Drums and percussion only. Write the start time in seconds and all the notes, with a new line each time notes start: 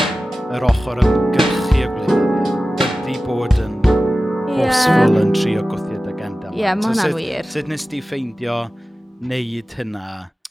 0.32 closed hi-hat
0.68 kick, closed hi-hat
1.02 kick, closed hi-hat
1.39 snare, closed hi-hat
1.72 kick, closed hi-hat
2.08 closed hi-hat
2.45 closed hi-hat
2.77 snare, closed hi-hat
3.14 closed hi-hat
3.50 kick, closed hi-hat
3.84 kick, closed hi-hat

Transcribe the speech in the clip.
yr ochr ymgyrchu y gwleidyddiaeth ydy bod yn forceful yeah. yn trio gwthio agenda yma. Ie, yeah, mae hwnna'n so, wir. Sut nes ti ffeindio wneud hynna,